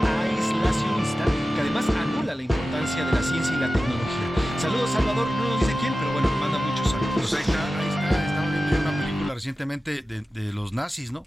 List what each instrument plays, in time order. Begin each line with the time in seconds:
Already playing: distorted electric guitar D2 A2 D3
0.03 lead electric guitar C5, kick, snare, open hi-hat
0.64 kick, snare, open hi-hat
0.99 lead electric guitar D5
1.26 distorted electric guitar D2 A2 D3, kick, snare, open hi-hat
1.58 distorted electric guitar D2 A2 D3
1.88 kick, snare, open hi-hat
2.49 distorted electric guitar F2 C3, kick, snare, open hi-hat
2.54 distorted electric guitar F3
2.83 lead electric guitar F5
3.13 kick, snare, open hi-hat
3.75 kick, snare, open hi-hat
3.79 lead electric guitar D5
4.05 distorted electric guitar F2 C3 F3
4.35 distorted electric guitar F2 C3 F3, kick, snare, open hi-hat
4.67 distorted electric guitar C3 G3 C4, lead electric guitar C5
4.99 lead electric guitar C5, kick, snare, open hi-hat
5.61 kick, snare, open hi-hat
5.94 lead electric guitar C5
6.23 distorted electric guitar C3 G3 C4, kick, snare, open hi-hat
6.55 distorted electric guitar C3 G3 C4
6.85 kick, snare
7.01 snare
7.16 snare
7.32 snare
7.48 distorted electric guitar G2 D3 G3, kick, snare, crash
7.80 lead electric guitar D5
7.97 lead electric guitar F5
8.10 kick, snare, open hi-hat
8.15 lead electric guitar G5
8.44 lead electric guitar G5
8.72 kick, snare, open hi-hat
9.02 distorted electric guitar G2 D3 G3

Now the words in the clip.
aislacionista que además anula la importancia de la ciencia y la tecnología. Saludos, Salvador. No nos dice quién, pero bueno, manda muchos saludos. Pues ahí está, ahí está. Estaba viendo yo una película recientemente de, los nazis, ¿no?